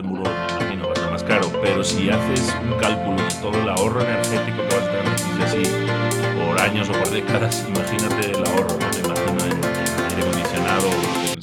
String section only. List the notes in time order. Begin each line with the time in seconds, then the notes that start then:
0.25 F2 C3 A3
4.00 A#2 F3 D4
5.88 G3
7.75 F2 C3 A3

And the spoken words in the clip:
el muro, me imagino, va a ser más caro, pero si haces un cálculo de todo el ahorro energético que vas a tener en un edificio así por años o por décadas, imagínate el ahorro, ¿no? Me imagino en, en aire acondicionado o lo que te- el